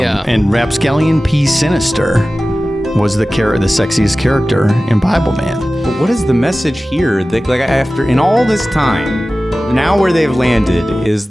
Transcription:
0.30 upright bass C2, nylon-string guitar C3 E3 G3 C4 E4
0.54 cuban tres G4
0.65 upright bass A1
0.76 nylon-string guitar E3 G3 C4 E4
1.00 nylon-string guitar E3 G3 C4 E4, cuban tres C4
1.23 muted nylon-string guitar stroke
1.45 upright bass C2, nylon-string guitar E3 G3 C4 E4, cuban tres E4
1.68 nylon-string guitar E3 G3 C4 E4
1.80 upright bass C2
1.92 upright bass C2, cuban tres C5
2.15 upright bass A1, nylon-string guitar E3 G3 C4 E4, cuban tres C4
2.39 cuban tres G4
2.49 upright bass G1
2.61 nylon-string guitar E3 G3 C4 E4
2.84 nylon-string guitar G3 C4 E4, cuban tres C5
3.07 muted nylon-string guitar stroke
3.29 upright bass A1, nylon-string guitar G3 C4 E4, cuban tres G4
3.53 nylon-string guitar E3 G3 C4 E4
3.65 upright bass A1
3.76 upright bass A1, cuban tres C4
3.98 upright bass C2, nylon-string guitar C3 E3 G3 C4 E4
4.23 cuban tres G4
4.34 upright bass A1
4.45 nylon-string guitar E3 G3 C4 E4
4.68 nylon-string guitar E3 G3 C4 E4, cuban tres C4
4.91 muted nylon-string guitar stroke
5.14 upright bass C2, nylon-string guitar E3 G3 C4 E4, cuban tres E4
5.38 nylon-string guitar E3 G3 C4 E4
5.49 upright bass C2
5.60 upright bass C2, cuban tres C5
5.83 upright bass F2, nylon-string guitar F3 G3 C4 G4, cuban tres C4
6.07 cuban tres G4
6.18 upright bass D2
6.29 nylon-string guitar F3 G3 C4 G4
6.52 nylon-string guitar G3 C4 G4, cuban tres C5
6.75 muted nylon-string guitar stroke
6.98 upright bass F2, nylon-string guitar G3 C4 G4, cuban tres G4
7.21 nylon-string guitar F3 G3 C4 G4
7.33 upright bass F2
7.44 upright bass F2, cuban tres C4
7.67 upright bass C2, nylon-string guitar C3 E3 G3 D4 E4, high bongo
7.90 cuban tres E4
8.02 upright bass C2
8.13 nylon-string guitar E3 G3 D4 E4, clarinet A4, high bongo
8.36 nylon-string guitar E3 G3 D4 E4, clarinet B4, cuban tres C#5, high bongo
8.59 upright bass A1, muted nylon-string guitar stroke, high bongo
8.71 upright bass A1
8.83 nylon-string guitar A3 C#4 E4, cuban tres A4, high bongo
9.05 upright bass A1, nylon-string guitar E3 A3 C#4 E4, cuban tres C#4, high bongo, low bongo
9.28 upright bass A1, clarinet A4, high bongo
9.51 upright bass D2, nylon-string guitar D3 A3 D4 F4, cuban tres D4, high bongo
9.75 clarinet G4
9.86 upright bass D2
9.97 nylon-string guitar D3 A3 D4 F4, clarinet F4, cuban tres F4, high bongo
10.20 nylon-string guitar A3 D4 F4, high bongo
10.43 upright bass A1, cuban tres C4, clarinet A4, muted nylon-string guitar stroke, high bongo
10.55 upright bass A1
10.66 nylon-string guitar A3 C4 E4, cuban tres E4, clarinet A4, high bongo
10.89 upright bass A1, nylon-string guitar E3 A3 C4 E4, high bongo, low bongo

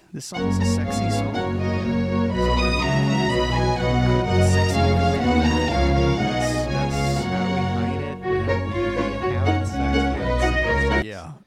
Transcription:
0.35 double bass section F#1, cello section F#2, viola section A#3 C#4, violin section A#4 C#5 F#5
0.61 viola section A#3 C#4, violin section A#4 C#5 A#5
0.86 double bass section G#1, cello section G#2, viola section B3 C#4, violin section G#4 C#5 F5
1.10 viola section B3 C#4, violin section G#4 C#5 F5
1.35 double bass section F#1, cello section F#2, viola section A#3 F#4, violin section A#4 C#5 F#5
1.59 viola section A#3 F#4, violin section A#4 C#5 D#5
1.84 double bass section F#1, cello section F#2, viola section A#3 F#4, violin section A#4 C#5
2.08 viola section A#3 F#4, violin section A#4 C#5
2.32 double bass section B1, cello section B2, viola section F#3 F#4, violin section B4 D#5 B5
2.57 viola section F#3 F#4, violin section B4 D#5 D#6
2.82 double bass section C#2, cello section C#3, viola section F#3 F#4, violin section F#4 E5 A#5
3.06 viola section F#3 F#4, violin section F#4 E5 A#5
3.30 double bass section B1, cello section B2, viola section F#3 F#4, violin section B4 D#5 B5
3.54 viola section F#3 F#4, violin section B4 D#5 G#5
3.78 double bass section B1, cello section B2, viola section F#3 F#4, violin section B4 D#5 F#5
4.02 viola section F#3 F#4, violin section B4 D#5
4.26 double bass section F#1, cello section F#2, viola section F#3 F#4, violin section A#4 D#5 F#5
4.50 viola section F#3 F#4, violin section A#4 D#5 A#5
4.74 double bass section F1, cello section F2, viola section G#3 C#4, violin section G#4 C#5 F5
4.98 viola section G#3 C#4, violin section G#4 C#5 F5
5.21 double bass section D#2, cello section D#2, viola section B3 D#4, violin section F#4 B4 F#5
5.45 viola section B3 D#4, violin section F#4 B4 A#5
5.70 double bass section C#2, cello section C#3, viola section F3 F4, violin section A#4 C#5 F5
5.94 viola section F3 F4, violin section A#4 C#5 F5
6.18 double bass section B1, cello section B2, viola section G#3 D#4, violin section G#4 D#5 F#5
6.43 viola section A#3, violin section D#5
6.68 double bass section C#2, cello section C#3, viola section B3 F4, violin section G#4 C#5 G#5
6.94 violin section F5
7.19 double bass section F#1, cello section F#2, viola section A#3 F#4, violin section A#4 C#5 F#5
8.23 double bass section F#1, cello section F#4, violin section C#5
8.48 viola section C#4 A#4, cello section A#4, violin section C#5
8.73 double bass section G#1, cello section F4
8.97 viola section C#4 B4, cello section F4, violin section C#5
9.22 double bass section F#1, cello section F#4
9.45 viola section C#4 A#4, cello section D#4, violin section F#5
9.70 double bass section C#2, cello section C#4, violin section F#5
9.93 viola section C#4 A#4, violin section F#5
10.17 double bass section B1, cello section B4, violin section D#5
10.41 viola section D#4 F#4, cello section D#5, violin section F#5
10.66 double bass section C#2, cello section A#4, violin section C#5
10.89 viola section E4 F#4, cello section A#4, violin section F#5

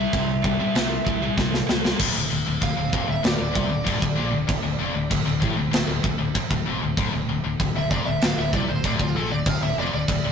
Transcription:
Already playing: distorted electric guitar C3 G3, lead electric guitar E5
0.13 fingered electric bass C2, distorted electric guitar C3 G3, kick, china
0.44 distorted electric guitar C3 G3, kick
0.59 distorted electric guitar C3 G3
0.75 fingered electric bass C2, distorted electric guitar C3 G3, snare, china
1.06 fingered electric bass C2, distorted electric guitar C3 G3, kick
1.22 distorted electric guitar C3 G3
1.38 fingered electric bass C2, distorted electric guitar C3 G3, kick, snare
1.54 snare
1.69 fingered electric bass C#2, distorted electric guitar C3 G3, snare
1.85 distorted electric guitar C3 G3, snare
1.99 fingered electric bass D1, distorted electric guitar D2, kick, crash
2.15 fingered electric bass D1, distorted electric guitar D2
2.30 fingered electric bass D1, distorted electric guitar D2
2.46 fingered electric bass D1, distorted electric guitar D2
2.61 fingered electric bass D1, distorted electric guitar D2, lead electric guitar F5, kick, crash
2.77 fingered electric bass D1, distorted electric guitar D2
2.93 fingered electric bass F1, distorted electric guitar F2, kick
3.07 fingered electric bass D1, distorted electric guitar D2, lead electric guitar E5
3.23 fingered electric bass D1, distorted electric guitar D2, lead electric guitar D5, snare, crash
3.38 fingered electric bass D1, distorted electric guitar D2
3.53 fingered electric bass C2, distorted electric guitar C3, kick
3.69 fingered electric bass D1, distorted electric guitar D2
3.84 fingered electric bass D1, distorted electric guitar D2, kick, crash
4.00 fingered electric bass D1, distorted electric guitar D2, kick
4.15 fingered electric bass A#1, distorted electric guitar A#2
4.31 fingered electric bass D1, distorted electric guitar D2
4.47 fingered electric bass D1, distorted electric guitar D2, kick, crash
4.63 fingered electric bass D1, distorted electric guitar D2
4.79 fingered electric bass F1, distorted electric guitar F2
4.94 fingered electric bass D1, distorted electric guitar D2
5.10 fingered electric bass D1, distorted electric guitar D2, kick, crash
5.26 fingered electric bass D1, distorted electric guitar D2
5.41 fingered electric bass A1, distorted electric guitar A2, kick
5.57 fingered electric bass D1, distorted electric guitar D2
5.71 fingered electric bass D1, distorted electric guitar D2, snare, crash
5.87 fingered electric bass D1, distorted electric guitar D2
6.03 fingered electric bass D1, distorted electric guitar D2, kick
6.18 fingered electric bass D1, distorted electric guitar D2
6.35 muted distorted electric guitar stroke, muted fingered electric bass stroke, kick, crash
6.51 fingered electric bass D1, distorted electric guitar D2, kick
6.66 fingered electric bass F1, distorted electric guitar F2
6.82 fingered electric bass D1, distorted electric guitar D2
6.97 fingered electric bass D1, distorted electric guitar D2, kick, crash
7.13 fingered electric bass D1, distorted electric guitar D2
7.28 fingered electric bass D1, distorted electric guitar D2
7.44 fingered electric bass D1, distorted electric guitar D2
7.60 fingered electric bass D1, distorted electric guitar D2, kick, crash
7.75 fingered electric bass D1, distorted electric guitar D2, lead electric guitar E5
7.91 fingered electric bass F1, distorted electric guitar F2, lead electric guitar D5, kick
8.06 fingered electric bass D1, distorted electric guitar D2, lead electric guitar E5
8.21 fingered electric bass D1, distorted electric guitar D2, lead electric guitar F5, snare, crash
8.38 fingered electric bass D1, distorted electric guitar D2, lead electric guitar E5
8.53 fingered electric bass C2, distorted electric guitar C3, lead electric guitar D5, kick
8.69 fingered electric bass D1, distorted electric guitar D2, lead electric guitar C5
8.84 fingered electric bass D1, distorted electric guitar D2, lead electric guitar D5, kick, crash
8.99 fingered electric bass D1, distorted electric guitar D2, lead electric guitar F4, kick
9.15 fingered electric bass A#1, distorted electric guitar A#2, lead electric guitar A4
9.31 fingered electric bass D1, distorted electric guitar D2, lead electric guitar D5
9.46 fingered electric bass D1, distorted electric guitar D2, lead electric guitar F5, kick, crash
9.62 fingered electric bass D1, distorted electric guitar D2, lead electric guitar E5
9.78 fingered electric bass F1, distorted electric guitar F2, lead electric guitar D5
9.93 fingered electric bass D1, distorted electric guitar D2, lead electric guitar D5
10.08 fingered electric bass D1, distorted electric guitar D2, kick, crash
10.24 fingered electric bass D1, distorted electric guitar D2

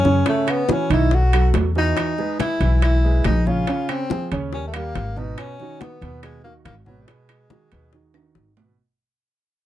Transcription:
Already playing: upright bass F#2, tenor saxophone C#4
0.05 grand piano C#3 C#4 C#5, high bongo, high conga
0.26 grand piano C#3 C#4 C#5, tenor saxophone A3, high bongo, high conga, high timbale
0.47 tenor saxophone B3, high bongo, high conga, high timbale, claves
0.68 grand piano E3 E4 F#4, high bongo, high conga
0.73 tenor saxophone C#4
0.90 upright bass B1, grand piano D#3 D#4 D#5, tenor saxophone E4, high bongo, high conga, high timbale
1.11 grand piano F#3 F#4 A4, tenor saxophone F#4, high bongo, high conga
1.33 grand piano F#3 F#4 A4, high conga, high timbale, claves
1.54 upright bass E2, high bongo, low bongo, high conga, high timbale, low timbale
1.75 grand piano E3 F#4 D#5, tenor saxophone D#4, high bongo
1.97 high bongo, high conga, high timbale, claves
2.18 grand piano G#3 G#4 B4, high bongo, high conga
2.40 tenor saxophone E4, high bongo, high conga, high timbale
2.60 upright bass B1, grand piano E3 E4 E5, high bongo, high conga, high timbale
2.82 tenor saxophone E4, high bongo, high conga, high timbale, claves
3.04 grand piano G#3 G#4 B4, high conga
3.24 upright bass A#1, tenor saxophone D#4, high bongo, low bongo, high conga, high timbale, low timbale, claves
3.46 grand piano C#3 C#4 C#5, tenor saxophone F4, high bongo, high conga
3.67 grand piano C#3 C#4 C#5, high bongo, high conga, high timbale
3.89 tenor saxophone C4, high bongo, high conga, high timbale, claves
4.10 grand piano F3 F4 G#4, high bongo, high conga
4.32 upright bass D#2, grand piano C#3 C#4 C#5, high bongo, high conga, high timbale
4.53 grand piano G3 G4 A#4, tenor saxophone C#4, high bongo, high conga
4.67 tenor saxophone A3
4.74 grand piano G3 G4 A#4, tenor saxophone A#3, high conga, high timbale, claves
4.95 upright bass G#1, high bongo, low bongo, high conga, high timbale
5.16 grand piano B2 B3 B4, tenor saxophone D#4, high bongo, high conga
5.38 tenor saxophone C#4, high bongo, high conga, high timbale, claves
5.60 grand piano D#3 D#4 F#4, high bongo, high conga
5.81 tenor saxophone B3, high bongo, high conga, high timbale
6.01 upright bass D#2, grand piano B2 B3 B4, high bongo, high conga, high timbale
6.23 tenor saxophone G#3, high bongo, high conga, high timbale, claves
6.44 grand piano D#3 D#4 F#4, tenor saxophone A#3, high conga
6.65 upright bass G#1, tenor saxophone A#3, high bongo, low bongo, high conga, high timbale, claves
6.86 grand piano B2 B3 B4, tenor saxophone F#3, high bongo, high conga
7.02 tenor saxophone G3
7.07 grand piano B2 B3 B4, tenor saxophone G#3, high bongo, high conga, high timbale
7.29 high bongo, high conga, high timbale, claves
7.50 grand piano D#3 D#4 F#4, high bongo, high conga
7.72 upright bass D#2, grand piano B2 B3 B4, high bongo, high conga, high timbale
7.93 grand piano D#3 D#4 F#4, high bongo, high conga
8.14 grand piano D#3 D#4 F#4, high conga, high timbale, claves
8.35 upright bass G#1, high bongo, low bongo
8.57 grand piano B2 B3 B4, high bongo, low timbale

